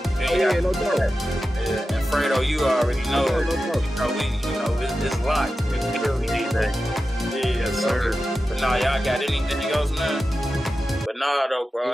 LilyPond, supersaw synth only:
\new Staff \with { instrumentName = "Supersaw synth" } { \time 4/4 \key f \minor \tempo 4 = 130 <aes f' g' c'' f''>8. <aes f' g' c'' f''>16 r8 <aes f' g' c'' f''>8. <aes f' g' c'' g''>4 <aes f' g' c'' g''>8 r16 | <aes des' fes' des'' fes''>8. <aes des' fes' des'' fes''>16 r8 <aes des' fes' des'' fes''>8. <aes des' fes' des'' aes''>4 <aes des' fes' des'' aes''>8 r16 | <aes c' ees' bes' ees''>8. <aes c' ees' bes' ees''>16 r8 <aes c' ees' bes' ees''>8. <aes c' ees' bes' f''>4 <aes c' ees' bes' f''>8 r16 | <bes des' f' c'' f''>8. <bes des' f' c'' f''>16 r8 <bes des' f' c'' f''>8. <bes des' f' c'' g''>4 <bes des' f' c'' g''>8 r16 |
<aes f' g' c'' f''>8. <aes f' g' c'' f''>16 r8 <aes f' g' c'' f''>8. <aes f' g' c'' g''>4 <aes f' g' c'' g''>8 r16 | <aes des' fes' des'' fes''>8. <aes des' fes' des'' fes''>16 r8 <aes des' fes' des'' fes''>8. <aes des' fes' des'' aes''>4 <aes des' fes' des'' aes''>8 r16 | }